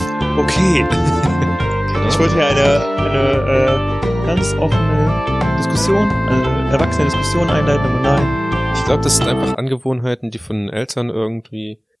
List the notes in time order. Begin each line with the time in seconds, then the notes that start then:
Already playing: D3 A3 D4 F4 A4 C5
0.08 cajon slap
0.20 D2 A3 D4 F4 G4 A4 C5
0.41 D4 F4 A4, cajon slap
0.56 D2, cajon bass
0.75 D4 F4 A4, cajon slap
0.90 E2 A4
1.10 D4 F4 A4
1.24 F2 D3 A3 D4 F4 A4 C5, cajon slap
1.45 D4 F4 A4, cajon slap
1.59 G1 G3 D4 G4 A#4, cajon bass
1.81 cajon slap
1.93 G3 D4 G4 A4 A#4 D5
2.16 cajon slap
2.28 G3 D4 G4 A#4, cajon slap
2.49 A1 D4 G4 A#4
2.63 G3 D4 G4 A#4 E5, cajon slap
2.86 cajon slap
2.97 G1 G3 D4 G4 A#4
3.18 D4 G4 A#4, cajon slap
3.33 G1 D5, cajon bass
3.53 D4 G4 A#4, cajon slap
3.67 G1 A4
3.87 D4 G4 A#4, cajon slap
4.02 A#1 G3 D4 G4 A#4, cajon slap
4.22 D4 G4 A#4, cajon slap
4.36 G1 G3 D4 G4 A#4, cajon bass
4.56 D4 G4 A#4, cajon slap
4.71 A1 A2 E3 G3 C4 E4 A4 C5, cajon bass
4.93 cajon slap
5.05 G3 C4 E4 A4 D5
5.26 C2 G3 C4 E4 A4
5.40 A2 E3 G3 C4 E4 A4 C5, cajon slap
5.63 cajon slap
5.75 A1 G3 C4 E4 G4 A4 C5
5.95 G3 C4 E4 A4, cajon slap
6.10 A1, cajon bass
6.30 G3 C4 E4 A4, cajon slap
6.44 C2 A4
6.65 G3 C4 E4 A4, cajon slap
6.79 E2 A2 E3 G3 C4 E4 A4 C5, cajon slap
7.00 G3 C4 E4 A4, cajon slap
7.14 G1 G3 C4 E4 A4 C5
7.34 G3 C4 E4 A4, cajon slap
7.48 A1 A2 E3 G3 C4 E4 A4 D5, cajon bass
7.69 cajon slap
7.82 G3 C4 E4 A4
8.03 C2 G3 C4 E4 G4 A4
8.16 A2 E3 G3 C4 E4 A4 C5, cajon slap
8.39 cajon slap
8.52 A1 G3 C4 E4 G4 A4
8.72 G3 C4 E4 A4
8.87 A1 A4, cajon bass
9.07 G3 C4 E4 A4, cajon slap
9.21 C2 A4, cajon bass
9.41 G3 C4 E4 A4, cajon slap